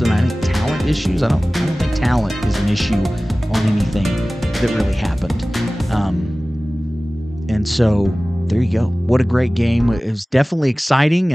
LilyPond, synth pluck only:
\new Staff \with { instrumentName = "Synth pluck" } { \time 4/4 \key ees \major \tempo 4 = 120 <c' f' g' aes' c''>8 r16 <c' f' g' aes' c''>8 <c' f' g' aes' c''>4. r8. <c' ees' aes' c'' ees''>8~ | <c' ees' aes' c'' ees''>16 r16 <c' ees' aes' c'' ees''>8. r16 <c' ees' aes' c'' ees''>4. r4 | <d' f' bes' c'' d''>8 r16 <d' f' bes' c'' d''>8 <d' f' bes' c'' d''>4. r4 r16 | <bes ees' f' g'>1 |
<aes c' f' g'>2.~ <aes c' f' g'>8 <aes c' ees' aes'>8 | }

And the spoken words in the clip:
and I think talent issues. I don't I don't think talent is an issue on anything that really happened. Um, and so there you go. What a great game. It was definitely exciting.